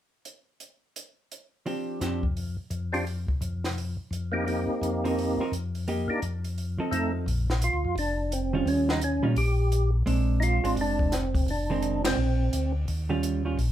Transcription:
0.25 closed hi-hat
0.60 closed hi-hat
0.96 closed hi-hat
1.32 closed hi-hat
1.66 F3 C4 D4 G4, open hi-hat
2.01 F2 F3 C4 D4 G4, snare, closed hi-hat
2.23 kick
2.37 open hi-hat
2.70 F2, closed hi-hat
2.93 C4 D4 F4 G4, open hi-hat
3.07 open hi-hat
3.28 kick
3.41 F2, closed hi-hat
3.64 snare, open hi-hat
3.78 open hi-hat
4.11 F2, closed hi-hat
4.32 A#3 C4 D#4 G4
4.45 A#3 C4 D#4 G4, open hi-hat
4.82 F2, closed hi-hat
5.04 F3 C4 D#4 A#4, open hi-hat
5.19 open hi-hat
5.40 F3 C4 D#4 A#4
5.52 F2, closed hi-hat
5.75 open hi-hat
5.88 A#3 D#4 G4, open hi-hat
6.08 A#3 D4 D#4 G4
6.22 F2, closed hi-hat
6.44 open hi-hat
6.58 open hi-hat
6.78 F3 C4 D#4 A4
6.91 F2 A3 C4 D#4 A4, closed hi-hat
7.26 A#1, open hi-hat
7.50 snare
7.62 F4, closed hi-hat
7.73 D2
7.85 F2
7.96 F1 D4, open hi-hat
8.32 C4, closed hi-hat
8.53 D#3 G3 C#4 F4
8.66 D#2 C#4, open hi-hat
8.89 D#4, snare
9.01 C#4, closed hi-hat
9.23 A#2 D#3 G3 C#4 D#4 F4
9.35 A#1 G4, open hi-hat
9.72 closed hi-hat
10.06 A#1 G#3 C4 D4, open hi-hat
10.40 D#4 F4, closed hi-hat
10.64 G#1 G#3 C4 D4, open hi-hat
10.77 F1, open hi-hat
10.81 D4
10.99 kick
11.12 C4, snare, closed hi-hat
11.35 kick, open hi-hat
11.46 F1, open hi-hat
11.50 D4
11.70 D#3 G#3 C4
11.82 closed hi-hat
12.04 G#3 C4 D4, snare, ride
12.16 A#1
12.53 D2, closed hi-hat
12.88 D#2, open hi-hat
13.09 D#3 G3 C#4 F4
13.23 closed hi-hat
13.45 D#3 G3 C#4 F4
13.58 A#1, open hi-hat

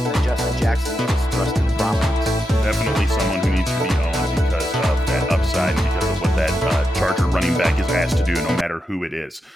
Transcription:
Already playing: E4 E5
0.05 D4 A4 B4 F#5, closed hi-hat, tambourine
0.15 D2, kick, snare, clap, closed hi-hat, tambourine, shaker
0.28 closed hi-hat
0.38 B1 D4 A4 B4 F#5, snare, open hi-hat, tambourine, shaker
0.52 snare, closed hi-hat, tambourine
0.62 D4 A4 B4 F#5, kick, closed hi-hat, tambourine, shaker
0.75 closed hi-hat, tambourine
0.85 D4 A4 B4 F#5, open hi-hat, tambourine, shaker
0.98 B2 D4 A4 B4 B5, snare, closed hi-hat, tambourine
1.08 D4 A4 B4 F#5, kick, snare, clap, closed hi-hat, tambourine, shaker
1.22 closed hi-hat
1.31 B1 D4 A4 B4 F#5, open hi-hat, tambourine, shaker
1.45 D4 A4 B4 F#5, closed hi-hat, tambourine
1.55 A1 E4 A4 C#5 G5, kick, closed hi-hat, tambourine, shaker
1.69 closed hi-hat, tambourine
1.79 A2, open hi-hat, tambourine, shaker
1.92 E4 A4 C#5 G5, kick, snare, closed hi-hat, tambourine
2.02 C#2, kick, snare, clap, closed hi-hat, tambourine, shaker
2.16 closed hi-hat
2.26 A1 E4 A4 C#5 G5, open hi-hat, tambourine, shaker
2.38 snare, closed hi-hat, tambourine
2.49 A2 E4 A4 C#5 G5, kick, closed hi-hat, open hi-hat, tambourine
2.63 closed hi-hat, tambourine
2.72 A1, open hi-hat, tambourine, shaker
2.86 C#2 E4 A4 C#5 G5, closed hi-hat, tambourine
2.96 kick, snare, clap, closed hi-hat, tambourine, shaker
3.10 E4 A4 C#5 A5, closed hi-hat, tambourine
3.19 A1 E4 A4 C#5 G5, snare, open hi-hat, tambourine, shaker
3.32 closed hi-hat, tambourine
3.43 B1 D4 A4 B4 F#5, kick, closed hi-hat, tambourine, shaker
3.57 closed hi-hat, tambourine
3.66 B2, snare, open hi-hat, tambourine, shaker
3.80 D4 A4 B4 F#5, closed hi-hat, tambourine
3.90 D2, kick, snare, clap, closed hi-hat, tambourine, shaker
4.03 closed hi-hat
4.13 B1 D4 A4 B4 F#5, snare, open hi-hat, tambourine, shaker
4.27 snare, closed hi-hat, tambourine
4.36 D4 A4 B4 F#5, kick, closed hi-hat, tambourine, shaker
4.50 closed hi-hat, tambourine
4.60 D4 A4 B4 F#5, open hi-hat, tambourine, shaker
4.74 B2 D4 A4 B4 B5, snare, closed hi-hat, tambourine
4.83 D4 A4 B4 F#5, kick, snare, clap, closed hi-hat, tambourine, shaker
4.97 closed hi-hat
5.07 B1 D4 A4 B4 F#5, open hi-hat, tambourine, shaker
5.20 D4 A4 B4 F#5, closed hi-hat, tambourine
5.30 F#1 E4 A4 C#5 F#5, kick, closed hi-hat, tambourine, shaker
5.44 closed hi-hat, tambourine
5.54 F#2, open hi-hat, tambourine, shaker
5.67 E4 A4 C#5 F#5, kick, snare, closed hi-hat, tambourine
5.77 A1, kick, snare, clap, closed hi-hat, tambourine, shaker
5.91 closed hi-hat
6.01 F#1 E4 A4 C#5 F#5, open hi-hat, tambourine, shaker
6.14 snare, closed hi-hat, tambourine
6.24 F#2 E4 A4 C#5 F#5, kick, closed hi-hat, open hi-hat, tambourine
6.38 closed hi-hat, tambourine
6.47 F#1 E4 A4 C#5 F#5, open hi-hat, tambourine, shaker
6.61 B1 E4 A4 C#5 B5, closed hi-hat, tambourine
6.71 E4 F#5, kick, snare, clap, closed hi-hat, tambourine, shaker
6.85 closed hi-hat
6.95 F#1 E4 A4 C#5 F#5, open hi-hat, tambourine, shaker
7.08 E4 A4 C#5 F#5, closed hi-hat, tambourine
7.18 B1 D4 A4 B4 F#5, kick, closed hi-hat, tambourine, shaker
7.32 closed hi-hat, tambourine
7.41 B2, snare, open hi-hat, tambourine, shaker
7.55 D4 A4 B4 F#5, closed hi-hat, tambourine
7.65 D2, kick, snare, clap, closed hi-hat, tambourine, shaker
7.78 closed hi-hat
7.88 B1 D4 A4 B4 F#5, open hi-hat, tambourine
8.02 closed hi-hat, tambourine
8.12 D4 A4 B4 F#5, kick, closed hi-hat, tambourine, shaker
8.25 closed hi-hat, tambourine
8.35 D4 A4 B4 F#5, open hi-hat, tambourine, shaker
8.48 B2 D4 A4 B4 B5, snare, closed hi-hat, tambourine

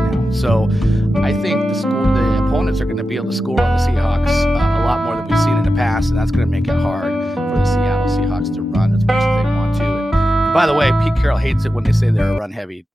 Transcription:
Already playing: A2 G3 A3 C4 A4
0.13 B1
0.47 G#1 G3
0.81 A1 A2
1.15 G1 G3 D4
1.50 A2 D4
1.83 C4
2.04 G1
2.19 A2
2.53 A4
2.89 A2
3.23 G3
3.57 E1 E2 B3
3.92 G2 D4
4.25 E2 D4
4.59 G1 E3 E4
5.15 muted upright bass stroke
5.29 A1 D4 E4
5.64 G1
5.99 D#1 G2
6.33 E1 E2
6.67 E1 G2 D4
7.02 E2 D4
7.37 E3 B3
7.56 G1
7.71 E2
8.05 D4
8.40 E2
8.74 A1 G3
9.09 C4
9.44 D4
9.79 D4
10.12 G1 E4
10.66 muted upright bass stroke
10.81 A1 E4
11.16 B1
11.51 G#1
11.85 A1
12.18 G1 D4

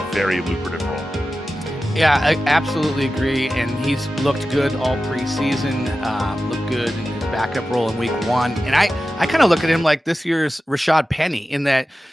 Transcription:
Already playing: F#2 C#3 F#3 G#3 A#3 F#4 G#4 A#4
0.00 C#4 F#4 G#4 C5
0.13 F#1 C#3 F#3, snare, closed hi-hat, tambourine
0.31 muted clean electric guitar stroke, closed hi-hat
0.46 F1 C#4 G#4 A#4, kick, closed hi-hat
0.65 muted clean electric guitar stroke, closed hi-hat
0.79 F#1 F#2 C#3 G#3 C#4 F#4 A#4, muted clean electric guitar stroke, kick, closed hi-hat
0.86 F#3
0.98 muted clean electric guitar stroke, closed hi-hat
1.14 F#1 C#4 G#4 A#4, kick, closed hi-hat
1.32 C#4 G#4 A#4, closed hi-hat
1.48 F#1, muted clean electric guitar stroke, closed hi-hat, high tom
1.66 C#4 G#4 A#4, closed hi-hat, mid tom
1.81 F#1, muted clean electric guitar stroke, mid tom, open hi-hat
2.00 muted clean electric guitar stroke, closed hi-hat, floor tom
2.15 G#1 G#2 D#3 G#3 C4 D#4 G#4 C5, kick, closed hi-hat
2.34 closed hi-hat
2.48 G#1, muted clean electric guitar stroke, closed hi-hat
2.67 G#3 C4 D#4 G#4 C5, closed hi-hat
2.83 G#1 G#2 D#3 G#3, snare, closed hi-hat, tambourine
3.01 muted clean electric guitar stroke, closed hi-hat
3.16 F#1 D#4 G#4 C5, kick, closed hi-hat
3.35 muted clean electric guitar stroke, closed hi-hat
3.49 G#1 G#2 D#3 G#3 C4 D#4 C5, muted clean electric guitar stroke, kick, closed hi-hat
3.56 G#3
3.69 muted clean electric guitar stroke, closed hi-hat
3.83 G#1 D#4 G#4 C5, closed hi-hat
4.02 D#4 G#4 C5, closed hi-hat
4.17 G#1, muted clean electric guitar stroke, snare, closed hi-hat, tambourine
4.35 D#4 G#4 C5, closed hi-hat
4.51 G#1 D#4 G#4 C5, closed hi-hat
4.70 muted clean electric guitar stroke, closed hi-hat
4.85 G#1 G#2 D#3 G#3 C4 D#4 F#4 G#4 C5, kick, closed hi-hat
5.04 closed hi-hat
5.18 G#1, muted clean electric guitar stroke, closed hi-hat
5.37 G#3 C4 D#4 G#4 C5, closed hi-hat
5.52 G#1 G#2 D#3 G#3, snare, closed hi-hat, tambourine
5.70 muted clean electric guitar stroke, closed hi-hat
5.85 F#1 D#4 G#4 C5, kick, closed hi-hat
6.05 muted clean electric guitar stroke, closed hi-hat
6.19 G#1 G#2 D#3 G#3 C4 D#4 C5, muted clean electric guitar stroke, kick, closed hi-hat
6.38 muted clean electric guitar stroke, closed hi-hat
6.53 G#1 D#4 G#4 C5, closed hi-hat
6.72 D#4 G#4 C5, closed hi-hat
6.87 G#1, muted clean electric guitar stroke, snare, closed hi-hat, tambourine
7.06 D#4 G#4 C5, closed hi-hat
7.21 F#1 F#2 C#3 F#3 G#3 A#3 C#4 F#4 A#4, muted clean electric guitar stroke, kick, closed hi-hat
7.39 muted clean electric guitar stroke, closed hi-hat
7.55 C#4 G#4 A#4, closed hi-hat
7.74 closed hi-hat
7.89 F#1, muted clean electric guitar stroke, closed hi-hat
8.07 G#3 C#4 F#4 G#4 A#4, closed hi-hat
8.22 F#1 F#2 C#3 F#3, snare, closed hi-hat, tambourine
8.41 muted clean electric guitar stroke, closed hi-hat
8.56 G#1 C#4 G#4 A#4, kick, closed hi-hat
8.75 muted clean electric guitar stroke, closed hi-hat
8.88 F#1 F#2 C#3 G#3 C#4 F#4 C#5, muted clean electric guitar stroke, kick, closed hi-hat
8.95 F#3
9.08 muted clean electric guitar stroke, closed hi-hat
9.23 F#1 C#4 G#4 A#4, closed hi-hat
9.41 C#4 G#4 A#4, closed hi-hat
9.57 F#1, muted clean electric guitar stroke, snare, closed hi-hat, tambourine
9.75 C#4 G#4 A#4, closed hi-hat

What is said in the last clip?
very lucrative role. Yeah, I absolutely agree. And he's looked good all preseason. Um, looked good in his backup role in week one. And I, I kind of look at him like this year's Rashaad Penny in that